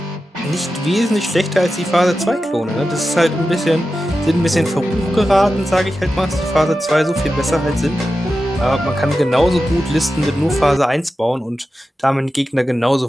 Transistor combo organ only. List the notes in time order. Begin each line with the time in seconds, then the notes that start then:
2.21 E4
2.27 F4
2.43 D4
2.63 A#3
2.76 E4
2.81 F4
2.99 D4
3.16 A#3
3.33 E4
3.37 F4
3.54 D4
3.74 A#3
3.93 F4
4.13 D4
4.33 A#3
4.52 B2 G3
6.32 C#5
6.37 D5
6.91 F5
7.04 D5
7.32 C5
7.47 D4 A#4
8.25 F#4
8.30 G4
8.58 D5
8.71 F5
8.85 D5
9.13 B4
10.49 F#4 G4